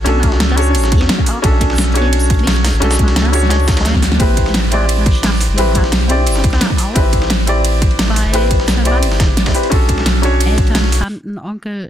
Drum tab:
RD |x-x-xxx-x-x-x-x-|x-x-x-x-x-xxx-x-|xx-xxxx-xxxxx-x-|x-x-x-x-x-xxx-x-|
HH |x-x-x-x-x-x-x-o-|x-x-x-x-x-x-x-o-|x-x-x-x-x-x-x-o-|x-x-x-x-x-x-x-o-|
SD |---oo----o-oo---|---oo-------ooo-|oo-oo--oo-oooooo|---oo-------ooo-|
BD |--o-------o--o--|o-o-------o-----|--o-------o--o--|o-o-------o-----|

RD |x-x-xxx-x-x-x-x-|x-x-x-x-x-xxx-x-|x-x-xxx-x-x-xx-x|x-x-x-x-x-xxx-x-|
HH |x-x-x-x-x-x-x-o-|x-x-x-x-x-x-x-o-|x-x-x-x-x-x-x-o-|x-x-x-x-x-x-x-o-|
SD |---oo----o-oo---|---oo-------ooo-|---oo----oo-oo--|---oo-------ooo-|
BD |--o-------o--o--|o-o-------o-----|--o-------o--o--|o-o-------o-----|